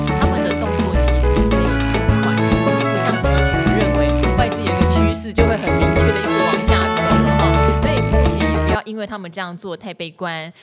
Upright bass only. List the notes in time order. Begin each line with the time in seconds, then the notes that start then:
Already playing: D2
0.22 E2
0.94 B1
1.37 A1
2.08 A2
2.52 A#2
3.23 C#2
3.52 C#2
3.66 B1
4.37 F#2
4.81 E2
5.38 E2
5.67 E2
5.81 E2
5.96 E2
6.67 E2
7.10 D2
7.82 A1
8.11 C#2
8.25 D#2